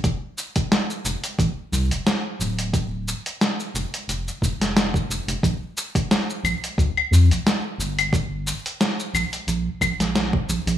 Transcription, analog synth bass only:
X:1
M:4/4
L:1/16
Q:"Swing 16ths" 1/4=89
K:F
V:1 name="Analog synth bass" clef=bass
F,,, z4 z F,,, z A,,, z C,, F,,, z2 D,,,2- | D,,,2 z4 F,,, z F,,, z F,,, F,,,2 z F,,, F,,, | B,,, z4 z B,,, z D,, z F,, B,,, z2 G,,,2- | G,,,2 z4 B,,, z B,,, z B,,, B,,,2 z B,,, B,,, |]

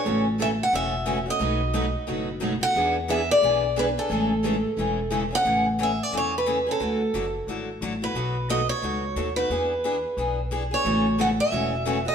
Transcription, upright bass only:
X:1
M:4/4
L:1/8
Q:"Swing" 1/4=178
K:A
V:1 name="Upright bass" clef=bass
A,,,4 E,,,4 | B,,,4 F,,,4 | E,,4 B,,,4 | A,,,4 E,,,4 |
A,,,4 E,,4 | D,,2 F,,,2 G,,,2 A,,,2 | B,,,4 C,,2 ^D,,2 | E,,4 B,,,4 |
A,,,4 E,,,4 |]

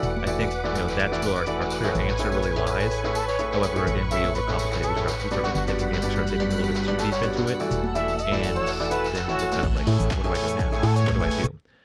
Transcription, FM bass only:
X:1
M:4/4
L:1/16
Q:"Swing 16ths" 1/4=125
K:A
V:1 name="FM bass" clef=bass
E,,,16 | A,,,16 | A,,,12- A,,,2 =G,,,2- | =G,,,12- G,,,2 z2 |
E,,,16 | A,,, z A,, A,,, z6 A,,3 E,,, z E,,, |]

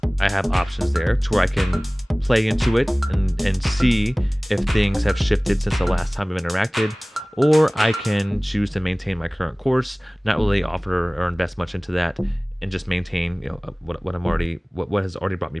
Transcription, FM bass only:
X:1
M:4/4
L:1/16
Q:"Swing 16ths" 1/4=116
K:D#m
V:1 name="FM bass" clef=bass
F,,, z2 F,,,2 z C,,2 z2 F,,,2 z F,,,2 z | F,,, z2 F,,,2 z C,,2 z2 F,,,2 z D,,,2 z | D,,, z2 D,,,2 z A,,,2 z2 D,,,2 z D,,,2 z | z16 |
F,,,16 | F,,,12- F,,,2 D,,,2- | D,,,12- D,,,2 D,,,2 |]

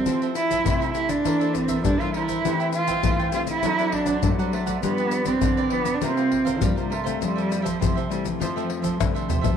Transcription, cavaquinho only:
X:1
M:4/4
L:1/16
Q:1/4=100
K:F
V:1 name="Cavaquinho"
[FAce] [Ace] z [Ace] [FAce] [Ace]3 [EBce] [Bce] z [Bce]2 [Bce] [EBce] [Bce] | [Aceg] [ceg] z [ceg] [Aceg] [ceg]3 [Dcd^f] [cdf] z [cdf]2 [cdf] [Dcdf] [cdf] | [FG=Bd] [GBd] z [GBd] [FGBd] [GBd]3 [F_Bcf] [Bcf] z [Bcf]2 [Bcf] [FBcf] [Bcf] | [FAce] [Ace] z [Ace] [FAce] [Ace]3 [FAce] [Ace] z [Ace]2 [Ace] [FAce] [Ace] |]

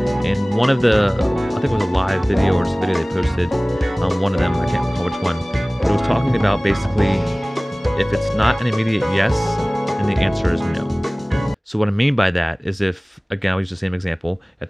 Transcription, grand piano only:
X:1
M:4/4
L:1/16
Q:"Swing 16ths" 1/4=104
K:A
V:1 name="Grand piano"
[G,B,DF]8 [B,CEF]8 | [^A,CEG]8 [CDF=A]6 [B,DFG]2- | [B,DFG]8 [B,CEG]8 | A6 B2 c6 B2 |
A G A2 G F E6 z4 |]
V:2 name="Grand piano" clef=bass
z16 | z16 | z16 | [C,B,G]6 z8 z2 |
z2 [C,G,B,]6 [C,G,B,]2 z4 [D,G,C]2 |]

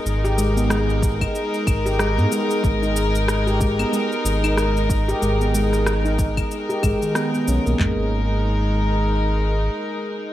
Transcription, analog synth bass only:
X:1
M:4/4
L:1/16
Q:"Swing 16ths" 1/4=93
K:G#m
V:1 name="Analog synth bass" clef=bass
G,,,6- G,,, z3 G,,,3 G,, z2 | G,,,6- G,,, z3 G,,,4- G,,, z | G,,,6- G,,, z3 G,,, z3 B,,, B,,, | G,,,12 z4 |]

